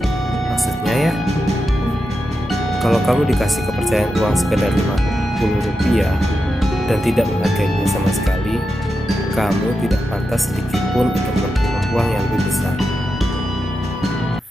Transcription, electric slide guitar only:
0.04 F#5
0.86 G#5
2.50 F#5
3.33 G#5
4.98 G#5
6.63 G#5
7.45 A5
10.74 F#5
11.57 A5
12.80 B5
13.21 B5

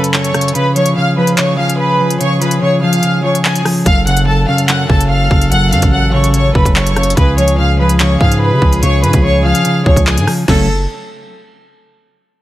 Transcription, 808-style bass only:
3.86 F#1
4.90 F#1
5.31 F#1
5.52 F#1
5.72 F#2
5.83 A1
6.55 F#1
6.65 F#1
7.17 C#2
8.21 G#2
8.52 C#3
8.62 C#2
8.83 C#2
9.03 G#2
9.14 C#2
9.86 C#2
9.96 C#2
10.17 G#2
10.48 F#1

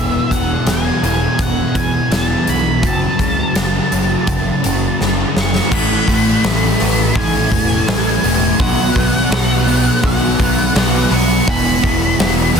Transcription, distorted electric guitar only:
Already playing: E2 B2 E3
0.68 E2 B2 E3
1.04 B2 E3
1.74 B2 E3
2.11 E2 B2 E3
2.82 F#2 C#3 F#3
3.54 F#2 C#3 F#3
3.91 C#3 F#3
4.62 C#3 F#3
4.99 F#2 C#3 F#3
5.71 A2 E3 A3
6.08 E3 A3
6.44 A2 E3 A3
6.80 E3 A3
7.15 A2 E3 A3
7.51 E3 A3
7.88 A2 E3 A3
8.24 E3 A3
8.59 B2 F#3 B3
8.96 F#3 B3
9.31 B2 F#3 B3
9.67 F#3 B3
10.03 B2 F#3 B3
10.39 F#3 B3
10.74 B2 F#3 B3
11.11 F#3 B3
11.47 E2 B2 E3
11.82 B2 E3
12.19 E2 B2 E3
12.55 E3

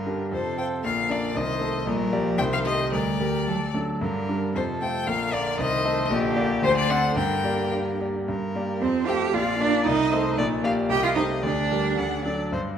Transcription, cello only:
Already playing: D3
0.32 C3
0.85 D3
1.37 D#3
1.87 G3
2.12 F3
2.39 D#3
2.92 G3
3.48 F#3
3.74 A3
4.01 D3
4.55 C3
5.07 D3
5.58 D#3
6.10 D3
6.63 D3
7.16 D3
8.81 C4
9.07 G4
9.34 F4
9.60 D4
9.86 D#4
10.90 G4
11.04 F4
11.16 D#4
11.43 D4

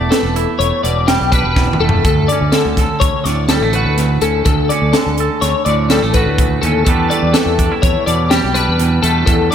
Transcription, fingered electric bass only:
0.00 E1
0.23 E1
0.60 E1
0.84 E1
1.21 B1
1.44 E1
1.80 E1
2.04 D2
2.41 D2
2.65 D2
3.01 D2
3.25 D2
3.61 A1
3.85 D2
4.21 D2
4.46 D2
4.82 D2
5.06 D2
5.42 D2
5.66 D2
6.03 A1
6.26 D2
6.63 D#2
7.23 E2
7.46 E2
7.83 E2
8.07 E2
8.44 B1
8.68 E2
9.03 E2
9.27 E2

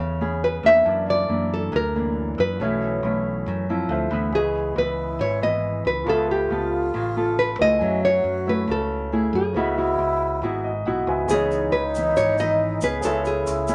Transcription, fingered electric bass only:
Already playing: E2
0.63 E2
0.86 F#2
1.29 F#2
1.73 D2
2.38 F#2
2.60 B1
3.03 B1
3.46 F#2
3.89 D2
4.11 D2
4.32 C#2
4.76 C#2
5.19 G#1
5.85 C#2
6.06 C#2
6.50 C#2
6.94 A1
7.59 C#2
7.81 F#2
8.24 F#2
8.68 C#2
9.33 F#2
9.54 C#2
9.99 C#2
10.42 G#1
10.85 B1
11.07 C#2
11.28 C#2
11.72 C#2
12.16 G#1
12.82 C#2
13.04 C#2
13.47 C#2

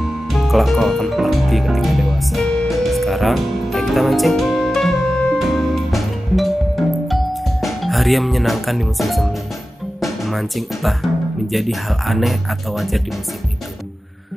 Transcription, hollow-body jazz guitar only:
1.18 F#3 C4 D#4
1.68 G#3 B3 F4
3.22 G#3 B3 F4
3.88 F#3 C4 D#4
5.42 F#3 C4 D#4

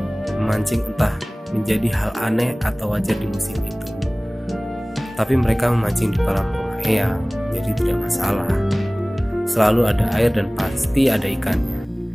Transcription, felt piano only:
Already playing: C4 D4 F4 A4 D5 E5
0.26 A#3 D4 F4 G4
0.30 D5
2.13 A3 D4 F4 G4
2.17 A#3 D5
3.07 A3 C#4 E4 G4 C#5
3.54 A3 C#4 E4 G4
3.58 E5
4.00 A#3 D4 F4 A4 D5
4.47 A#3 D4 F4 A4 F5
7.76 A#3 D4 F4 A4
7.80 D5
8.23 A#3 D4 F4 A4 D5
10.57 B3 D#4 F4 G#4
10.61 C#5
11.51 A#3 C4 F4 G4
11.55 C5

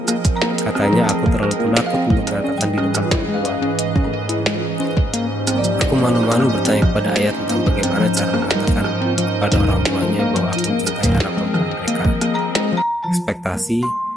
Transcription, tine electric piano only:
0.08 A#3
0.42 A#3
0.75 C4
0.92 F3
1.26 A#3
1.60 A#3
1.93 C4
2.10 F3
2.44 C#4
2.78 C#4
3.11 E4
3.28 G#3
3.62 C#4
3.96 C#4
4.29 E4
4.46 G#3
4.80 C#4
5.13 A#3
5.47 C4
5.64 F3
5.98 A#3
6.31 A#3
6.65 C4
6.82 F3
7.16 A#3
7.49 A#3
7.83 C4
8.00 F3
8.34 A#3
8.67 A#3
9.01 C4
9.18 F3
9.52 D#4
9.85 C#4
10.02 F3
10.19 A#3
10.36 F3
10.70 A#3
11.03 A#3
11.37 G#3
11.54 F3
11.88 A#3
12.21 A#3
12.55 G#3
12.72 F3

